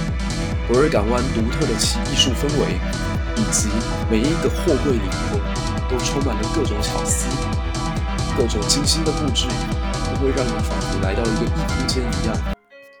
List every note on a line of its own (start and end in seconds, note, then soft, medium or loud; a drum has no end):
0.00 5.33 E3 medium
0.00 5.33 B3 medium
0.00 12.53 E4 medium
0.00 12.53 B4 medium
0.00 5.52 D5 medium
0.08 0.14 E2 medium
0.08 kick loud
0.19 0.28 G3 loud
0.19 open hi-hat medium
0.30 0.41 E1 loud
0.30 0.34 B2 medium
0.30 open hi-hat loud
0.41 0.52 E1 medium
0.41 0.54 F#2 medium
0.52 0.58 E2 medium
0.52 kick loud
0.63 0.67 E2 medium
0.74 0.85 E1 loud
0.74 0.80 B2 medium
0.74 open hi-hat loud
0.85 0.96 E1 medium
0.85 0.91 E3 medium
0.96 1.02 E2 medium
0.96 kick loud
1.07 1.16 G3 loud
1.18 1.28 E1 loud
1.18 1.21 B2 medium
1.18 kick medium
1.18 open hi-hat loud
1.29 1.39 E1 medium
1.29 1.41 F#2 medium
1.40 1.46 E2 medium
1.40 kick loud
1.51 1.54 E2 medium
1.62 1.72 E1 loud
1.62 1.68 B2 medium
1.62 open hi-hat loud
1.73 1.83 E1 medium
1.73 1.79 E3 medium
1.83 1.90 E2 medium
1.83 kick loud
1.95 2.03 G3 loud
2.05 2.16 E1 loud
2.05 2.09 B2 medium
2.05 open hi-hat loud
2.17 2.27 E1 medium
2.17 2.29 F#2 medium
2.27 2.33 E2 medium
2.27 kick loud
2.39 2.42 E2 medium
2.49 2.60 E1 loud
2.49 2.55 B2 medium
2.49 open hi-hat loud
2.60 2.71 E1 medium
2.60 2.66 E3 medium
2.71 2.77 E2 medium
2.71 kick loud
2.82 2.91 G3 loud
2.93 3.04 E1 loud
2.93 2.97 B2 medium
2.93 open hi-hat loud
3.04 3.15 E1 medium
3.04 3.16 F#2 medium
3.15 3.21 E2 medium
3.15 kick loud
3.26 3.30 E2 medium
3.37 3.47 E1 loud
3.37 3.43 B2 medium
3.37 open hi-hat loud
3.48 3.58 E1 medium
3.48 3.54 E3 medium
3.59 3.65 E2 medium
3.59 kick loud
3.70 3.79 G3 loud
3.70 open hi-hat medium
3.80 3.91 E1 loud
3.80 3.84 B2 medium
3.80 open hi-hat loud
3.92 4.02 E1 medium
3.92 4.04 F#2 medium
4.02 4.09 E2 medium
4.02 kick loud
4.14 4.17 E2 medium
4.24 4.35 E1 loud
4.24 4.30 B2 medium
4.24 open hi-hat loud
4.36 4.46 E1 medium
4.36 4.41 E3 medium
4.46 4.52 E2 medium
4.46 kick loud
4.57 4.70 G3 loud
4.68 4.79 E1 loud
4.68 4.77 G2 loud
4.68 kick medium
4.68 open hi-hat medium
4.79 4.90 E1 medium
4.79 4.83 E2 loud
4.90 5.03 B2 loud
4.90 kick loud
5.01 5.07 G2 medium
5.12 5.23 E1 loud
5.12 5.16 G2 medium
5.12 open hi-hat loud
5.23 5.34 E1 medium
5.23 5.29 F#2 medium
5.34 5.40 E2 medium
5.34 12.53 E3 medium
5.34 12.53 B3 medium
5.34 kick loud
5.34 closed hi-hat medium
5.45 5.54 G3 loud
5.50 12.53 G5 medium
5.56 5.66 E1 loud
5.56 5.59 B2 medium
5.56 open hi-hat loud
5.67 5.77 E1 medium
5.67 5.79 F#2 medium
5.67 closed hi-hat medium
5.78 5.84 E2 medium
5.78 kick loud
5.78 closed hi-hat medium
5.89 5.95 E2 loud
5.99 6.10 E1 loud
5.99 6.06 B2 medium
5.99 open hi-hat loud
6.11 6.21 E1 medium
6.11 6.17 E3 medium
6.11 closed hi-hat medium
6.21 6.28 E2 medium
6.21 kick loud
6.21 closed hi-hat medium
6.33 6.41 G3 loud
6.43 6.54 E1 loud
6.43 6.47 B2 medium
6.43 open hi-hat loud
6.54 6.65 E1 medium
6.54 6.67 F#2 medium
6.54 closed hi-hat medium
6.65 6.71 E2 medium
6.65 kick loud
6.65 closed hi-hat medium
6.77 6.82 E2 loud
6.87 6.98 E1 loud
6.87 6.93 B2 medium
6.87 open hi-hat loud
6.98 7.09 E1 medium
6.98 7.04 E3 medium
6.98 closed hi-hat medium
7.09 7.15 E2 medium
7.09 kick loud
7.09 closed hi-hat medium
7.20 7.29 G3 loud
7.20 open hi-hat medium
7.31 7.42 E1 loud
7.31 7.35 B2 medium
7.31 open hi-hat loud
7.42 7.53 E1 medium
7.42 7.54 F#2 medium
7.42 closed hi-hat medium
7.53 7.59 E2 medium
7.53 kick loud
7.53 closed hi-hat medium
7.64 7.70 E2 loud
7.75 7.85 E1 loud
7.75 7.81 B2 medium
7.75 open hi-hat loud
7.86 7.96 E1 medium
7.86 7.92 E3 medium
7.86 closed hi-hat medium
7.97 8.03 E2 medium
7.97 kick loud
7.97 closed hi-hat medium
8.08 8.17 G3 loud
8.18 8.29 E1 loud
8.18 8.22 B2 medium
8.18 kick medium
8.18 open hi-hat loud
8.30 8.40 E1 medium
8.30 8.42 F#2 medium
8.30 closed hi-hat medium
8.40 8.47 E2 medium
8.40 kick loud
8.40 closed hi-hat medium
8.52 8.57 E2 loud
8.62 8.73 E1 loud
8.62 8.68 B2 medium
8.62 open hi-hat loud
8.73 8.84 E1 medium
8.73 8.79 E3 medium
8.73 closed hi-hat medium
8.84 8.90 E2 medium
8.84 kick loud
8.84 closed hi-hat medium
8.95 9.04 G3 loud
9.06 9.17 E1 loud
9.06 9.10 B2 medium
9.06 open hi-hat loud
9.17 9.28 E1 medium
9.17 9.29 F#2 medium
9.17 closed hi-hat medium
9.28 9.34 E2 medium
9.28 kick loud
9.28 closed hi-hat medium
9.39 9.45 E2 loud
9.50 9.60 E1 loud
9.50 9.56 B2 medium
9.50 open hi-hat loud
9.61 9.72 E1 medium
9.61 9.67 E3 medium
9.61 closed hi-hat medium
9.72 9.78 E2 medium
9.72 kick loud
9.72 closed hi-hat medium
9.83 9.92 G3 loud
9.94 10.04 E1 loud
9.94 9.97 B2 medium
9.94 open hi-hat loud
10.05 10.15 E1 medium
10.05 10.17 F#2 medium
10.05 closed hi-hat medium
10.15 10.22 E2 medium
10.15 kick loud
10.15 closed hi-hat medium
10.27 10.33 E2 loud
10.37 10.48 E1 loud
10.37 10.44 B2 medium
10.37 open hi-hat loud
10.49 10.59 E1 medium
10.49 10.55 E3 medium
10.49 closed hi-hat medium
10.59 10.66 E2 medium
10.59 kick loud
10.59 closed hi-hat medium
10.71 10.79 G3 loud
10.71 open hi-hat medium
10.81 10.92 E1 loud
10.81 10.85 B2 medium
10.81 open hi-hat loud
10.92 11.03 E1 medium
10.92 11.05 F#2 medium
10.92 closed hi-hat medium
11.03 11.09 E2 medium
11.03 kick loud
11.03 closed hi-hat medium
11.14 11.20 E2 loud
11.25 11.36 E1 loud
11.25 11.31 B2 medium
11.25 open hi-hat loud
11.36 11.47 E1 medium
11.36 11.42 E3 medium
11.36 closed hi-hat medium
11.47 11.53 E2 medium
11.47 kick loud
11.47 closed hi-hat medium
11.58 11.67 G3 loud
11.69 11.79 E1 loud
11.69 11.75 E2 loud
11.69 kick medium
11.69 open hi-hat loud
11.80 11.91 E1 medium
11.80 11.86 E2 medium
11.80 closed hi-hat medium
11.91 12.04 E2 medium
11.91 kick loud
11.91 closed hi-hat medium
12.02 12.11 E3 medium
12.13 12.23 E1 loud
12.13 12.19 E2 medium
12.13 open hi-hat loud
12.24 12.34 E1 medium
12.24 12.27 E2 loud
12.24 closed hi-hat medium
12.34 12.41 E2 medium
12.34 kick loud
12.34 closed hi-hat medium
12.34 shaker soft
12.46 12.53 G3 loud
12.50 12.53 B5 medium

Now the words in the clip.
博二港湾独特的其艺术氛围，以及每一个货柜里头都充满了各种巧思。各种精心的布置，都会让你仿佛来到一个异空间一样，